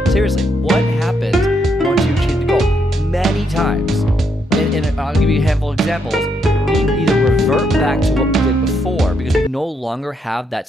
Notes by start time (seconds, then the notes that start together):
Already playing: C5
0.05 C2 G3 A#3 C4 D#4 A#4, kick, closed hi-hat
0.38 closed hi-hat
0.69 A#1 A#4, snare, closed hi-hat
1.02 closed hi-hat
1.33 G1 G4, kick, closed hi-hat
1.64 kick, closed hi-hat
1.80 E4
1.85 F4
1.97 E1 D#4, snare, closed hi-hat
2.17 F4, kick, closed hi-hat
2.29 closed hi-hat
2.49 G4
2.60 F1 G#4, kick, closed hi-hat
2.92 closed hi-hat
3.24 G1, snare, closed hi-hat
3.55 F3 G#3 C4 D#4 G#4, closed hi-hat
3.88 G#1, snare, closed hi-hat
4.08 kick
4.19 kick, closed hi-hat
4.40 muted upright bass stroke
4.51 D#2 D#3 G#3 A#3 C#4 G#4, snare, closed hi-hat
4.72 closed hi-hat
4.84 kick, closed hi-hat
5.14 G#1 D#3 G3 G#3 C4 G4, kick, closed hi-hat
5.47 kick, closed hi-hat
5.78 G1, snare, closed hi-hat
6.11 A#4, closed hi-hat
6.43 G1 G#4, kick, closed hi-hat
6.68 G4
6.74 D#3 G3 G#3 A#3 G4, kick, closed hi-hat
6.83 C4
6.88 G#4
6.96 muted upright bass stroke
7.08 A#1 G4, snare, closed hi-hat
7.27 kick
7.38 G1 F#3 A3 C4 D#4 G#4, closed hi-hat
7.52 G#4
7.59 closed hi-hat
7.71 G#1 D#4, kick, closed hi-hat
8.02 kick, closed hi-hat
8.16 C#4
8.34 C2, snare, closed hi-hat
8.38 C4
8.66 F#3 A3 C4 D#4 G#4, closed hi-hat
8.99 D#2, kick, snare, closed hi-hat
9.30 kick, closed hi-hat
9.35 A4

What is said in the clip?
Seriously, what happens once you achieve the goal? Many times, and, and I'll give you a handful of examples. We either revert back to what we did before because we no longer have that